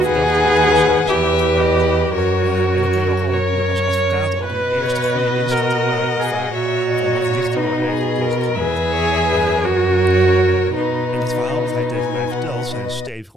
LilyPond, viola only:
\new Staff \with { instrumentName = "Viola" } { \time 6/8 \key b \major \tempo 4. = 56 gis'4. g'4. | fis'4. cis''4. | b'4. ais'4 gis'8 | fis'4. dis'8 r4 |
gis'4. fis'4. | dis'2~ dis'8 r8 | }